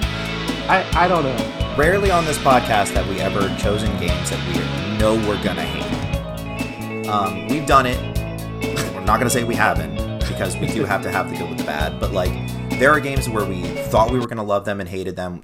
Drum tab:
CC |------------------|x-----------------|------------------|------------------|
RD |x-x-x-x-x-x-x-x-x-|--x-x-x-x-x-x-x-x-|x-x-x-x-x-x-------|------------------|
HH |------------------|------------------|------------------|x-x-x-x-x-x-x-x-x-|
SD |----o-o-----o-----|----o-------o-----|--o-o-----o--o-oo-|----o-------o---o-|
T1 |------------------|------------------|------------o-----|------------------|
FT |------------------|------------------|-----------------o|------------------|
BD |o-------o-----o-o-|o-------o-----o-o-|o-------o---------|o-------------o-o-|

CC |------------------|------------------|------------------|
RD |------------------|------------------|------------------|
HH |x-x-x-x-x-x-x-x-x-|x-x-x-x-x-x-x-x-x-|x-x-x-x-x-x-------|
SD |----o-o-----o-----|----o-------o-----|----o-------oo---o|
T1 |------------------|------------------|------------------|
FT |------------------|------------------|------------------|
BD |o-------o-----o-o-|o-------------o-o-|o-------o------oo-|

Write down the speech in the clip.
I I don't know. Rarely on this podcast have we ever chosen games that we know we're going to hate. Um, we've done it. We're not going to say we haven't because we do have to have the good with the bad. But like, there are games where we thought we were going to love them and hated them.